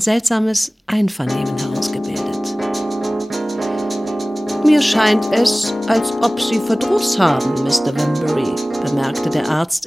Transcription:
1.27 1.69 G#3 medium
1.27 1.70 C4 medium
1.27 1.70 D4 medium
1.27 1.71 F4 medium
1.27 1.71 G4 medium
1.27 shaker soft
1.46 shaker soft
1.59 shaker medium
1.72 2.12 G#3 medium
1.72 2.13 C4 medium
1.72 2.13 D4 medium
1.72 2.14 F4 medium
1.72 shaker soft
1.76 2.14 G4 medium
1.88 shaker soft
2.04 shaker soft
2.14 2.57 G#3 medium
2.14 2.57 C4 medium
2.14 2.58 D4 medium
2.14 2.58 F4 medium
2.14 shaker medium
2.18 2.59 G4 medium
2.33 shaker soft
2.46 shaker soft
2.59 2.99 G#3 medium
2.59 2.99 C4 medium
2.59 3.00 D4 medium
2.59 3.00 F4 medium
2.59 3.01 G4 medium
2.59 shaker soft
2.74 shaker medium
2.91 shaker soft
3.01 3.21 G#3 medium
3.01 3.21 C4 medium
3.01 3.22 D4 medium
3.01 3.22 F4 medium
3.01 3.23 G#4 medium
3.01 shaker soft
3.20 shaker soft
3.30 3.57 G#3 medium
3.30 3.57 C4 medium
3.30 3.58 D4 medium
3.30 3.58 F4 medium
3.30 3.59 A#4 medium
3.30 shaker medium
3.49 shaker soft
3.58 4.01 G#3 medium
3.58 4.02 C4 medium
3.58 4.03 D4 medium
3.58 4.03 F4 medium
3.58 shaker soft
3.62 4.03 G4 medium
3.78 shaker soft
3.91 shaker medium
4.04 4.45 G#3 medium
4.04 4.45 C4 medium
4.04 4.46 D4 medium
4.04 4.46 F4 medium
4.04 4.47 G4 medium
4.04 shaker soft
4.20 shaker soft
4.36 shaker soft
4.47 4.90 G#3 medium
4.47 4.90 C4 medium
4.47 4.90 D4 medium
4.47 4.91 F4 medium
4.47 4.92 G4 medium
4.47 shaker medium
4.66 shaker soft
4.78 shaker soft
4.92 5.32 G#3 medium
4.92 5.33 C4 medium
4.92 5.33 D4 medium
4.92 5.34 F4 medium
4.92 5.34 G4 loud
4.92 shaker soft
5.07 shaker medium
5.23 shaker soft
5.34 5.54 G#3 medium
5.34 5.54 C4 medium
5.34 5.55 D4 medium
5.34 5.55 F4 medium
5.34 5.56 G#4 medium
5.34 shaker soft
5.53 shaker soft
5.64 5.90 G#3 medium
5.64 5.90 C4 medium
5.64 5.91 D4 medium
5.64 5.91 F4 medium
5.64 5.92 A#4 medium
5.64 shaker medium
5.82 shaker soft
5.93 6.35 A#3 medium
5.93 6.36 C4 medium
5.93 6.36 D4 medium
5.93 6.37 F4 medium
5.93 shaker soft
5.97 6.37 G#4 medium
6.11 shaker soft
6.23 shaker medium
6.38 6.78 A#3 medium
6.38 6.78 C4 medium
6.38 6.79 D4 medium
6.38 6.79 F4 medium
6.38 6.80 G#4 medium
6.38 shaker soft
6.53 shaker soft
6.69 shaker soft
6.80 7.23 A#3 medium
6.80 7.23 C4 medium
6.80 7.24 D4 medium
6.80 7.24 F4 medium
6.80 shaker medium
6.84 7.25 G#4 medium
6.98 shaker soft
7.11 shaker soft
7.26 7.65 A#3 medium
7.26 7.66 C4 medium
7.26 7.66 D4 medium
7.26 7.67 F4 medium
7.26 7.67 G#4 medium
7.26 shaker soft
7.41 shaker medium
7.57 shaker soft
7.67 7.87 A#3 medium
7.67 7.87 C4 medium
7.67 7.88 D4 medium
7.67 7.88 F4 medium
7.67 7.89 A#4 medium
7.67 shaker soft
7.86 shaker soft
7.95 8.22 A#3 medium
7.95 8.23 C4 medium
7.95 8.23 D4 medium
7.95 8.24 F4 medium
7.95 8.24 C5 medium
7.95 shaker medium
8.15 shaker soft
8.25 8.68 A#3 medium
8.25 8.69 C4 medium
8.25 8.69 D4 medium
8.25 8.70 F4 medium
8.25 8.70 G#4 medium
8.25 shaker soft
8.45 shaker soft
8.57 shaker medium
8.71 9.11 A#3 medium
8.71 9.11 C4 medium
8.71 9.12 D4 medium
8.71 9.12 F4 medium
8.71 shaker soft
8.75 9.13 G#4 medium
8.87 shaker soft
9.03 shaker soft
9.13 9.55 A#3 medium
9.13 9.55 C4 medium
9.13 9.55 D4 medium
9.13 9.55 F4 medium
9.13 shaker medium
9.17 9.55 G#4 medium
9.32 shaker soft
9.45 shaker soft

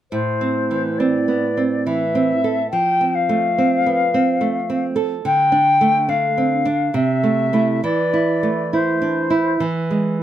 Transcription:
0.11 2.67 A2 soft
0.11 1.00 C5 soft
0.41 0.88 C4 soft
0.71 1.17 E3 soft
0.98 1.46 C4 soft
0.98 1.87 D5 soft
1.28 1.57 B3 soft
1.57 2.03 C4 soft
1.86 2.32 E3 soft
1.86 2.70 E5 soft
2.15 2.60 C4 soft
2.44 2.72 A4 soft
2.70 5.21 F3 soft
2.70 3.16 G5 medium
3.01 3.47 C4 soft
3.15 4.83 F5 soft
3.29 3.75 A3 soft
3.58 4.03 C4 soft
3.86 4.14 B3 soft
4.14 4.59 C4 soft
4.41 4.86 A3 soft
4.70 5.14 C4 soft
4.96 5.24 A4 soft
5.25 6.89 D3 soft
5.25 6.11 G5 medium
5.52 5.97 D4 soft
5.81 6.25 A3 soft
6.09 6.53 D4 soft
6.09 6.96 F5 medium
6.38 6.65 C4 soft
6.65 6.94 D4 soft
6.94 7.80 C3 soft
6.94 7.83 E5 medium
7.23 7.52 A3 soft
7.53 7.80 A3 soft
7.53 7.80 E4 soft
7.84 9.58 E3 soft
7.84 8.75 D5 medium
8.13 8.61 E4 soft
8.43 8.90 A3 soft
8.73 9.20 E4 soft
8.73 9.62 C5 soft
9.02 9.31 D4 soft
9.30 9.60 E4 soft
9.60 10.22 E3 soft
9.91 10.21 G#3 soft

